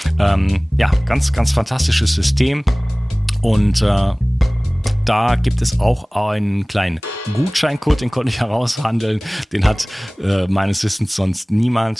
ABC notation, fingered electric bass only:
X:1
M:4/4
L:1/16
Q:1/4=69
K:Bbphr
V:1 name="Fingered electric bass" clef=bass
E,,3 D,, B,,, D,, D,, z E,,2 D,, z B,,,2 A,,,2 | B,,,3 C,, B,,, F,,, A,,, z B,,,2 B,,, z4 z | z16 |]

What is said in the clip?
Ähm, ja, ganz, ganz fantastisches System. Und äh, da gibt es auch einen kleinen Gutscheincode, den konnte ich heraushandeln. Den hat äh, meines Wissens sonst niemand.